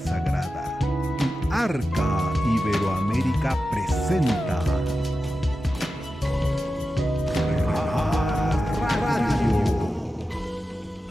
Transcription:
Already playing: C#3 C#4 E4 B4 D#5
0.05 E2 F#5, closed hi-hat, shaker
0.26 C#3, kick, shaker
0.42 G#5, closed hi-hat, shaker
0.65 muted fingered electric bass stroke, shaker
0.81 C#2 C#3 C#4 D#4 B4 F#5 B5, kick, snare, closed hi-hat
0.88 E4
1.03 shaker
1.19 finger snap, muted fingered electric bass stroke, snare, clap, closed hi-hat, shaker
1.42 D#2, kick, shaker
1.58 closed hi-hat, shaker
1.81 E2, closed hi-hat, shaker
1.92 C6, shaker
1.96 D#2 D#3 C#4 F#4 A#4 D5 C#6, kick, closed hi-hat
2.05 D#5
2.19 shaker
2.35 C#6, kick, closed hi-hat
2.57 snare, closed hi-hat, shaker
2.73 finger snap, snare, clap, closed hi-hat, shaker
2.96 shaker
3.13 F#2 B5, closed hi-hat, shaker
3.34 D#3, kick, shaker
3.50 A#5, kick, closed hi-hat, shaker
3.72 muted fingered electric bass stroke, shaker
3.89 D#2 D#3 C#4 F4 A#4 D#5 F#5, kick, snare, closed hi-hat
3.97 F#4
4.11 shaker
4.26 finger snap, muted fingered electric bass stroke, snare, clap, closed hi-hat, shaker
4.31 D#5
4.50 E2, shaker
4.65 C#2 C#3 C#4 F4 B4 D#5, kick, closed hi-hat, shaker
4.74 F#4
4.88 closed hi-hat, shaker
5.04 closed hi-hat, shaker
5.28 shaker
5.43 kick, closed hi-hat
5.64 kick, snare, closed hi-hat, shaker
5.81 finger snap, snare, clap, closed hi-hat, shaker
6.03 shaker
6.21 C#2 C#5, closed hi-hat, shaker
6.42 C#3, kick, shaker
6.58 closed hi-hat, shaker
6.80 muted fingered electric bass stroke, shaker
6.97 C#2 C#3 C#4 F#4 B4 D#5, kick, snare, closed hi-hat
7.18 shaker
7.35 D#2 D#3 C#4 G4 B4 F#5, finger snap, snare, clap, closed hi-hat, shaker
7.58 E2, kick, shaker
7.75 closed hi-hat, shaker
7.97 A1, closed hi-hat, shaker
8.09 G#3 F5, kick, shaker
8.13 G#1 D#4 A#4 B4 F#5, closed hi-hat
8.35 snare, shaker
8.51 G#5, kick, closed hi-hat
8.72 snare, closed hi-hat, shaker
8.89 finger snap, snare, clap, closed hi-hat, shaker
9.13 shaker
9.29 B1, closed hi-hat, shaker
9.50 G#2, kick, shaker
9.66 kick, closed hi-hat, shaker

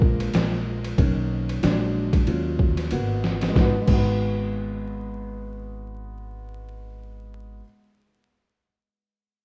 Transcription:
Already playing: A#1 F3 G#3 A#3 A#4
0.02 kick
0.20 ride
0.34 A#1, snare, hi-hat pedal, ride
0.53 snare
0.84 ride
0.98 B1 D#3 A#3 C#4, kick, ride
1.49 ride
1.63 A#1 F#3 G#3 D4, snare, hi-hat pedal, ride
2.13 kick, ride
2.27 D#2 F#3 C#4 F4, ride
2.59 kick
2.77 snare, ride
2.91 G#1 A#3 B3 F#4, hi-hat pedal, ride
3.24 snare
3.41 snare, ride
3.48 G#3
3.52 G#1 B3, kick, snare
3.57 D#4 F#4
3.64 B4
3.81 G#3 B3
3.87 G#1 D#4, kick, crash
3.93 F#4 B4

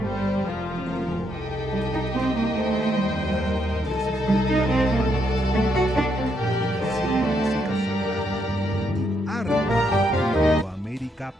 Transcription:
0.01 G1 G3 C5
0.44 F1 F3 F4 A#4
0.88 A#4
1.29 C2 D#4 G4 A4 D#5 G5
1.72 G3
1.93 D#4
2.14 C4 G4
2.36 A#3
2.56 D#2 A3 C5
3.00 G3
3.42 A#4
3.84 C2 D#4 A4 D#5 A5
4.26 G3
4.49 D#4
4.69 C4 A4
4.91 A#3
5.11 F#4 D5
5.54 A3
5.75 F#4
5.96 D4
6.17 C4
6.38 A#1 G4 A#4 D5 G5
6.81 C2 D#3 G4 A4 C5 D#5 A5
7.04 C4
7.24 D2 A3 F#4 A4 C5 D5 A5
7.69 G2 G3 G4 A#4 D5 A#5
7.78 G2
7.86 G2
7.95 G2
8.03 G2
8.10 G2
8.18 G2
8.26 G2
8.34 G2
8.41 G2
8.48 G2
8.56 G2
8.64 G2
8.72 G2
8.80 G2
8.88 G2
8.95 G2
9.47 D2 D3 D4 G4 D5
9.69 A#1 A#2 A#3 A#4 A#5
9.90 G1 G2 G3 G4 G5
10.11 F1 F2 F3 F4 F5
10.33 D#2 D#3 D#4 D#5

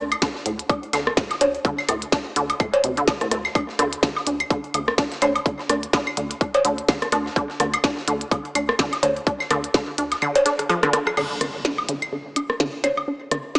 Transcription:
0.00 D2
0.12 closed hi-hat, claves, low woodblock
0.22 D3, kick, snare, closed hi-hat
0.36 snare
0.46 D2 A2, closed hi-hat
0.59 closed hi-hat
0.70 D4, kick, closed hi-hat, low woodblock
0.83 closed hi-hat
0.93 D2 D3, snare, closed hi-hat, claves
1.07 cross-stick
1.17 A2, kick, snare, closed hi-hat
1.31 snare, closed hi-hat, low woodblock
1.41 D2 D4, closed hi-hat, cowbell
1.55 closed hi-hat
1.65 D3, kick, closed hi-hat
1.78 snare, claves
1.89 D2 A2, cross-stick, closed hi-hat, low woodblock
2.02 closed hi-hat
2.12 D4, kick, snare, closed hi-hat
2.36 D2 D3, closed hi-hat
2.50 closed hi-hat, low woodblock
2.60 A2, kick, closed hi-hat, claves
2.74 closed hi-hat, cowbell
2.84 D2 C3, closed hi-hat
2.97 D3, closed hi-hat
3.08 D3, kick, snare, closed hi-hat, low woodblock
3.21 A2, cross-stick, closed hi-hat
3.31 D2 A2, cross-stick, closed hi-hat
3.45 snare, claves
3.55 D4, kick, closed hi-hat, claves, low woodblock
3.69 snare
3.79 D2 D3, cross-stick, closed hi-hat
3.93 closed hi-hat
4.03 D3, kick, snare, closed hi-hat
4.16 snare, low woodblock
4.27 D2 D4, closed hi-hat
4.40 closed hi-hat, claves
4.50 D3, kick, closed hi-hat
4.64 closed hi-hat
4.74 D2 D3, closed hi-hat, low woodblock
4.88 cross-stick
4.98 D4, kick, snare, closed hi-hat
5.12 snare, closed hi-hat
5.22 D2 D3, closed hi-hat, cowbell, claves
5.36 closed hi-hat, low woodblock
5.46 D3, kick, closed hi-hat
5.59 snare
5.70 D2 D4, cross-stick, closed hi-hat
5.83 closed hi-hat
5.93 D3, kick, snare, closed hi-hat, low woodblock
6.07 claves
6.17 D2 D3, closed hi-hat
6.31 closed hi-hat
6.41 D4, kick, closed hi-hat
6.54 closed hi-hat, cowbell, low woodblock
6.65 D2 D3, closed hi-hat
6.78 closed hi-hat
6.89 D3, kick, snare, closed hi-hat, claves
7.02 cross-stick, closed hi-hat
7.12 D2 D4, cross-stick, closed hi-hat, low woodblock
7.26 snare
7.36 D3, kick, closed hi-hat
7.50 snare
7.60 D2 D3, cross-stick, closed hi-hat
7.74 closed hi-hat, claves, low woodblock
7.84 D4, kick, snare, closed hi-hat
7.97 snare
8.08 D2 D3, closed hi-hat
8.21 closed hi-hat
8.31 D3, kick, closed hi-hat, low woodblock
8.45 closed hi-hat
8.55 D2 D4, closed hi-hat, claves
8.69 cross-stick
8.79 D3, kick, snare, closed hi-hat
8.93 snare, closed hi-hat, low woodblock
9.03 D2 D3, closed hi-hat, cowbell
9.16 closed hi-hat
9.27 D4, kick, closed hi-hat
9.40 snare, claves
9.51 D2 D3, cross-stick, closed hi-hat, low woodblock
9.64 closed hi-hat
9.74 D3, kick, snare, closed hi-hat
9.98 D2 D4, closed hi-hat
10.12 snare, closed hi-hat, low woodblock
10.22 D3, closed hi-hat, claves
10.35 closed hi-hat, cowbell
10.46 D4, cross-stick, snare, closed hi-hat
10.59 cross-stick, closed hi-hat
10.69 F3, cross-stick, closed hi-hat, low woodblock
10.83 D3, cross-stick, closed hi-hat
10.93 D3, cross-stick, closed hi-hat
11.07 cross-stick, claves
11.17 D3, crash, impact, claves, low woodblock
11.41 D3, cross-stick, closed hi-hat
11.65 D4, snare
11.78 low woodblock
11.89 D3, closed hi-hat
12.02 closed hi-hat, claves
12.13 D3
12.36 D4, closed hi-hat, low woodblock
12.50 cross-stick
12.60 D3, snare
12.84 D3, closed hi-hat, cowbell, claves
12.97 low woodblock
13.08 D4
13.31 D3, cross-stick, closed hi-hat
13.55 D3, snare, low woodblock

